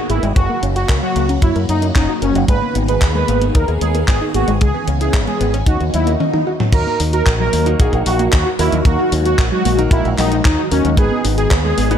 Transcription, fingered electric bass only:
0.10 0.20 G#1 medium
0.23 0.33 G#1 medium
0.36 0.47 F#1 medium
0.63 0.83 F#1 medium
0.89 1.00 C#2 medium
1.16 1.37 C#2 medium
1.42 1.53 F#2 medium
1.56 1.66 F#2 medium
1.69 1.90 F#2 medium
1.96 2.06 F#1 medium
2.22 2.32 F#1 medium
2.35 2.46 F#1 medium
2.48 2.59 G#1 loud
2.75 2.96 G#1 medium
3.02 3.22 D#2 medium
3.28 3.49 G#1 medium
3.55 3.65 D#2 medium
3.68 3.78 D#2 medium
3.81 4.02 D#2 medium
4.08 4.18 G#1 medium
4.34 4.45 G#1 medium
4.48 4.58 G#1 medium
4.61 4.72 C#2 medium
4.88 5.08 C#2 medium
5.14 5.24 G#1 medium
5.41 5.61 G#1 loud
5.66 5.77 D#2 medium
5.81 5.91 D#2 loud
5.94 6.14 D#2 medium
6.72 6.83 D#2 loud
7.00 7.21 D#2 medium
7.27 7.47 A#1 medium
7.53 7.74 D#2 medium
7.80 7.90 A#1 medium
7.93 8.03 A#1 medium
8.06 8.27 A#1 medium
8.33 8.43 D#2 medium
8.59 8.70 D#2 medium
8.72 8.83 D#2 loud
8.85 8.96 D#2 medium
9.12 9.33 D#2 medium
9.38 9.49 A#1 medium
9.65 9.86 A#1 medium
9.91 10.02 A#1 medium
10.05 10.16 A#1 loud
10.18 10.39 A#1 loud
10.45 10.55 D#2 medium
10.72 10.82 D#2 medium
10.85 10.95 D#2 loud
10.97 11.08 G#1 loud
11.25 11.45 G#1 medium
11.51 11.72 D#2 medium
11.78 11.97 G#1 medium

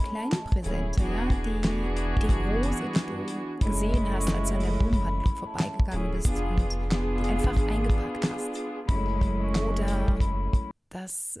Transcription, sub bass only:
0.65 0.93 D1 loud
0.98 2.13 E1 loud
2.17 2.73 F#1 medium
3.62 4.77 F#1 loud
4.81 4.91 E1 medium
4.93 5.21 F#1 loud
5.92 6.20 D1 loud
6.25 7.41 F1 loud
7.45 8.00 G#1 medium
8.89 10.04 F#1 loud
10.08 10.19 E1 medium
10.21 10.49 F#1 loud

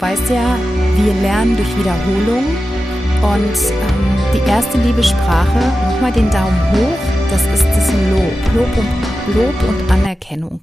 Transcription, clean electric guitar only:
0.00 1.59 B2 medium
0.00 0.17 B3 medium
0.00 0.74 D4 medium
0.18 1.02 B3 medium
0.46 2.74 F#3 medium
0.75 1.31 D4 medium
1.03 1.88 B3 medium
1.32 2.17 D4 medium
1.61 3.88 B2 medium
1.89 2.45 B3 medium
2.17 3.03 D4 medium
2.46 3.31 B3 medium
2.75 3.95 F#3 medium
3.04 3.60 D4 medium
3.32 3.95 B3 medium
3.60 4.20 D4 medium
3.88 6.16 C3 medium
4.17 4.73 C4 medium
4.46 5.31 D4 medium
4.74 5.59 C4 medium
5.03 7.30 G3 medium
5.32 5.88 D4 medium
5.60 6.45 C4 medium
5.89 6.74 D4 medium
6.18 8.46 C3 medium
6.46 7.02 C4 medium
6.75 7.60 D4 medium
7.03 7.87 C4 medium
7.32 8.52 G3 medium
7.60 8.17 D4 medium
7.88 8.52 C4 medium
8.17 9.03 D4 medium
8.46 10.06 B2 medium
8.75 9.30 B3 medium
9.03 9.87 D4 medium
9.32 10.06 B3 medium
9.60 10.06 F#3 medium
9.89 10.06 D4 medium

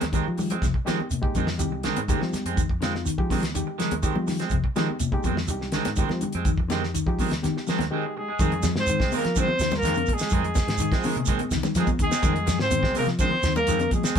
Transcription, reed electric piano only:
0.13 0.53 G#3 medium
0.13 0.54 D#4 medium
0.13 0.54 G4 medium
0.85 1.06 G#3 medium
0.85 1.06 D#4 medium
0.85 1.06 G4 medium
1.22 1.43 G#3 medium
1.22 1.43 D#4 medium
1.22 1.43 G4 loud
1.58 1.86 G#3 medium
1.58 1.86 D#4 medium
1.58 1.86 G4 medium
2.09 2.49 G#3 medium
2.09 2.49 D#4 medium
2.09 2.49 G4 medium
2.82 3.02 G#3 medium
2.82 3.02 D#4 medium
2.82 3.03 F4 medium
3.18 3.38 G#3 medium
3.18 3.38 D#4 medium
3.18 3.39 G4 loud
3.54 3.81 G#3 medium
3.54 3.82 D#4 medium
3.54 3.82 G4 medium
4.03 4.43 G#3 medium
4.03 4.44 D#4 medium
4.03 4.44 G4 medium
4.76 4.96 G#3 medium
4.76 4.96 D#4 medium
4.76 4.96 G4 medium
5.12 5.32 G#3 loud
5.12 5.33 D#4 medium
5.12 5.33 G4 loud
5.49 5.76 G#3 medium
5.49 5.76 D#4 medium
5.49 5.76 G4 medium
5.98 6.38 G#3 medium
5.98 6.38 D#4 medium
5.98 6.38 G4 medium
6.70 6.90 G#3 medium
6.70 6.90 D#4 medium
6.70 6.91 G4 medium
7.06 7.26 G#3 medium
7.06 7.27 D#4 medium
7.06 7.27 G4 medium
7.42 7.69 G#3 medium
7.42 7.69 D#4 medium
7.42 7.70 G4 medium
7.91 8.31 G#3 medium
7.91 8.31 D#4 medium
7.91 8.31 G4 medium

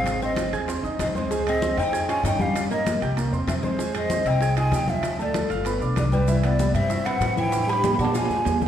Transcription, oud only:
0.00 0.20 C4 medium
0.22 0.51 C4 medium
1.03 1.08 C4 medium
1.18 1.45 G#3 medium
1.49 1.79 C4 medium
1.79 2.09 D#4 medium
2.09 2.23 F4 medium
2.25 2.38 D#4 medium
2.38 2.70 C#4 medium
2.71 3.00 A#3 medium
3.48 3.53 C4 medium
3.63 3.92 G#3 medium
3.95 4.26 C4 medium
4.26 4.57 D#4 medium
4.57 4.73 F4 medium
4.73 4.89 D#4 medium
4.89 5.20 C4 medium
5.22 5.49 A3 medium
5.97 6.02 B3 medium
6.13 6.42 G3 medium
6.44 6.72 B3 medium
6.76 7.04 C4 medium
7.06 7.37 C4 medium
7.38 7.69 E4 medium
7.69 7.98 G4 loud
7.99 8.13 F#4 medium
8.15 8.58 F4 medium

